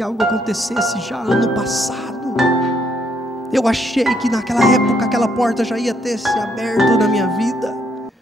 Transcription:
felt piano
Already playing: C3 G3 C4 E4 G5 G6
0.20 F5 F6
0.76 F5 F6
1.28 C3 G3 C4 G6
1.32 E4 G5
2.35 C3 F3 C4 A6
2.40 F4 A5
4.06 B5 B6
4.58 C3 G#3 C4 C7
4.62 F4 C6
6.25 G#5 G#6
6.76 C3 G3 C4 A6
6.81 E4 A5

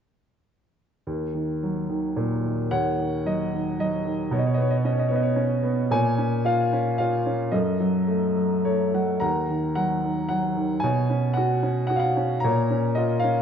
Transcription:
upright piano
1.07 D#2
1.34 D#3
1.63 F#3
1.90 D#3
2.16 A#2
2.44 D#3
2.71 D#2 C#5 F#5
2.99 D#3
3.25 F#3 D#5
3.54 D#3
3.79 F#3 D#5
4.05 D#3
4.31 B2 C#5
4.39 D#5
4.47 C#5
4.54 B3 D#5
4.62 C#5
4.71 D#5
4.77 C#5
4.84 C#4 D#5
4.92 C#5
4.99 D#5
5.08 B3 C#5
5.16 D#5
5.23 C#5
5.36 C#4
5.63 B3
5.91 A#2 C#5 G#5
6.18 C#4
6.45 F4 F5
6.73 C#4
6.98 F4 F5
7.26 C#4
7.52 F#2 A4 D#5
7.80 F#3
8.07 A3
8.36 F#3
8.65 A3 C#5
8.94 F#3 F#5
9.20 D#2 F#5 A#5
9.49 D#3
9.75 F#3 F#5
10.04 D#3
10.29 F#3 F#5
10.57 D#3
10.80 B2 C#5 G#5
11.10 C#4
11.34 F#4 F#5
11.63 C#4
11.87 F#4 F#5
11.96 F5 F#5
12.17 C#4
12.40 A#5
12.44 A#2 C#5
12.71 C#4
12.95 F4 D#5
13.20 F5
13.24 C#4

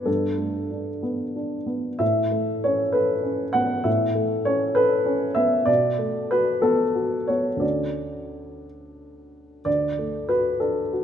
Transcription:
upright piano
Already playing: B3
0.06 G2 A4
0.38 A3
0.71 D4
1.03 B3
1.36 D4
1.66 B3
1.99 A2 E5
2.31 A3
2.64 C#4 C#5
2.92 A4 B4
3.23 C#4
3.53 B3 F#5
3.84 A2 E5
4.15 A3
4.45 C#4 C#5
4.75 A4 B4
5.06 C#4
5.35 B3 E5
5.65 B2 D5
5.99 A3
6.31 F#4 B4
6.62 B3 A4
6.95 F#4
7.27 B3 C#5
7.57 D2 A3 C#4 F#4 D5
9.65 D2 D5
9.99 A3
10.29 F#4 B4
10.60 D4 A4
10.93 F#4

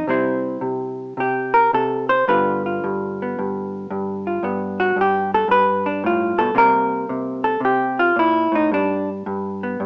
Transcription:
hollow-body jazz guitar
0.07 C3 G3 C4 E4 C5
0.61 C3
1.17 C3 G4
1.54 A#4
1.73 C3 A4
2.09 C5
2.28 G2 D3 B3 F4 B4
2.66 F4
2.84 G2
3.22 B3
3.39 G2
3.91 G2
4.27 F4
4.43 G2 B3
4.80 F#4
4.96 G2
5.01 G4
5.34 A4
5.48 G2 B4
5.86 D4
6.04 A2 F4
6.38 B2 A4
6.55 C3 G3 A#3 A#4
7.09 C3
7.44 A4
7.60 C3
7.65 G4
7.99 F4
8.16 A#2 E4
8.52 A2 D#4
8.71 G2 D4
9.26 G2
9.63 B3
9.80 G2

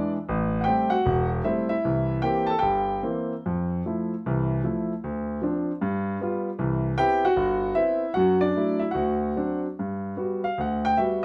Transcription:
grand piano
Already playing: E3 G#3 D4 D5
0.29 A1
0.61 G4 F#5 G5
0.67 G3 A3 C4
0.90 F#4 F#5
1.06 E1
1.44 G3 A3 C4 E4 E5
1.69 E4 E5
1.85 C2 E3
2.22 E3 A#3 C4 G4 G5
2.47 A4 A5
2.59 G1 G4 G5
3.03 E3 A#3 C4
3.46 F2
3.86 F3 A3 E4
4.26 C2 E3
4.64 F3 A3 E4
5.04 D2
5.42 F3 C4 D4
5.81 G2
6.21 G3 B3 F4
6.59 C2 E3
6.98 B3 C4 E4 G4 G5
7.25 F#4 F#5
7.36 G1
7.75 B3 C4 E4 E5
8.14 F#2 F#3 F#4 F#5
8.41 D4 D5
8.55 F#3 A3 E4
8.79 E4 E5
8.91 D2 F#4 F#5
9.36 F#3 C4 D4
9.79 G2
10.17 G3 B3 F#4
10.44 F5
10.58 D2 F#5
10.85 G5
10.97 G3 B3 F#4 E5

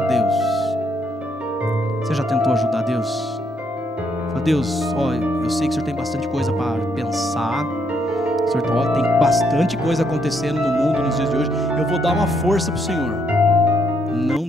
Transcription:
harp
Already playing: G2 A#3 D4 A#4 E5
0.01 G4 F5
0.19 F4
0.39 G4 E5
0.61 A4
0.81 G4
1.02 D4
1.21 C4 D5
1.40 G4 A#4
1.60 A2 C5
1.82 C4
2.01 E4 D5
2.22 G4 F5
2.40 E4 E5
2.61 D4
2.80 E4 D5
2.99 F4
3.18 E4
3.38 G4
3.57 F4 C5
3.77 E4
3.97 F2 G#4
4.19 C4
4.39 D#4
4.61 F4
4.81 D#4 D#5
4.99 D4
5.21 D#4 D5
5.42 F4
5.59 D#4
5.79 F4
5.96 D#4 C5
6.18 D#4
6.37 G2 A#4
6.56 A#3
6.75 D4
6.95 F4
7.13 D4 D5
7.32 C4
7.51 D4 C5
7.70 E4
7.89 D4 A#4
8.07 F4 A4
8.25 E4 A#4
8.47 D4
8.63 A#1 D5
8.84 C4 E5
9.03 G4 F5
9.21 F4 G5
9.40 G4 A5
9.60 F4
9.78 C2 G5
9.97 D4
10.14 G4
10.35 E4
10.56 G4 E5
10.74 F4
10.93 D2 D5
11.11 B3
11.31 F#4
11.51 E4
11.68 F#4 A5
11.88 E4 F#5
12.08 E2 G#5
12.28 B3
12.47 F#4
12.67 E4
12.87 F#4 F#5
13.07 E4
13.28 G#2 F5
13.47 C4
13.67 G4 D#5
13.88 D#4
14.08 G4
14.29 F4 C5

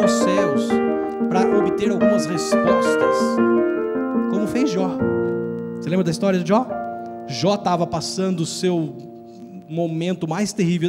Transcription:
grand piano
0.02 A#3 D5
0.21 D4 C5
0.37 G#4 D5
0.55 A#3
0.70 A#3 G4
0.87 D#4
1.03 G4
1.20 A#3
1.33 A#3 A4
1.42 G4
1.51 D#4 F4
1.60 G4
1.68 G4
1.85 A#3
2.01 A#3 D#5
2.19 D#4
2.35 G4
2.51 A#3 D5
2.67 A#3 C5
2.84 D#4 A#4
3.01 G4 C5
3.20 A#3
3.37 A#3 F4
3.56 D#4
3.76 A4
3.95 C4
4.14 A#3
4.36 D#4
4.57 A4
4.79 C4
4.99 A#2 F3 A#4
6.69 D5 F5

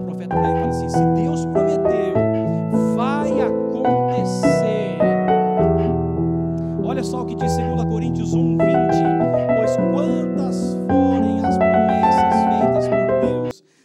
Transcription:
grand piano
Already playing: B2 F#3 B3 D#4 B4
0.31 E2 B4 G5
0.36 A5
0.45 B4 G5
0.64 B2
0.94 E3 B4 F#5
1.55 G3 G4 E5
1.85 F#4 D#5
2.14 A2 A4 E5
2.45 E3
2.72 A3 E4 B4
3.21 C5
3.31 C4 B4
3.37 A4
3.46 B4
3.85 B2 B4 F#5
4.17 F#3
4.43 D#3 B4 E5
5.00 F#3 F#4 D#5
5.28 A4 F#5
5.57 E2 G4 E5
5.87 B2
6.16 E3
6.79 G3
7.40 E2 B4 G5
7.72 E3
8.02 B2
8.32 E3
8.60 G3 E5
8.74 F#5
8.89 E3 G5
9.05 F#5
9.20 B2 B4 E5
9.34 D#5
9.49 B3 E5
9.64 C5
9.78 F#3 E4 B4
10.07 B3
10.36 F#3
10.62 B3
10.89 F#2 C5 G5
11.19 A3
11.44 F#5
11.48 F#3
11.61 E5
11.74 A3 F#5
11.89 G5
12.03 C4 A5
12.18 F#5
12.32 A3 G5
12.47 F#5
12.61 B2 G4 E5
12.76 D#5
12.92 G3 E5
13.09 C5
13.22 B2 D#4 B4

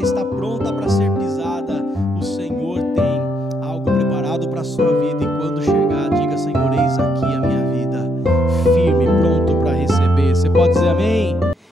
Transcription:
nylon-string guitar
0.03 C4 D4 B4
0.32 C3
0.60 C4 D4 A4
0.86 G2 G4
1.16 C4 D4
1.44 C4
1.68 C4 D4
1.95 G2
2.21 B3 D4
2.50 B3
2.76 B3 D4
2.98 C3 D5
3.87 G3 E4 C5
4.79 D3 B4
5.22 A4
5.67 G3 F4 G4
5.90 E4
6.12 F4
6.55 C3 E5
6.77 F5
6.99 D5
7.22 E5
7.43 G3 E4 D5
8.26 E2 C5
8.66 B4
8.87 G4
9.06 G3 E4 A4
9.48 G4
9.89 F2 A4
10.55 B4
10.76 F3 D4 C5
11.42 D5

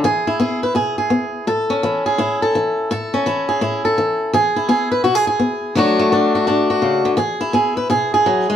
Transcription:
steel-string acoustic guitar
Already playing: E4
0.04 E3 G#4
0.27 E4
0.40 B3 G#4
0.63 B4
0.75 B2 G#4
0.98 G#4
1.10 B3
1.47 A2 A4
1.70 C#4
1.83 E3 E4
2.06 G#4
2.18 A2 E4
2.42 A4
2.55 E3
2.91 A2 A4
3.14 C#4
3.26 E3 E4
3.49 G#4
3.61 A2 E4
3.85 A4
3.98 E3
4.33 E3 G#4
4.56 E4
4.69 B3 G#4
4.91 B4
5.04 B2 F#4
5.15 G#4
5.27 G#4
5.39 B3
5.75 D3 F#3 A3 D4 F#4
5.99 A3
6.12 F#3 D4
6.35 F#4
6.47 A2 D4
6.70 F#4
6.82 C#3
7.05 D3
7.17 E3 G#4
7.41 E4
7.53 B3 G#4
7.77 B4
7.90 B2 G#4
8.14 G#4
8.26 F#3
8.50 G#3

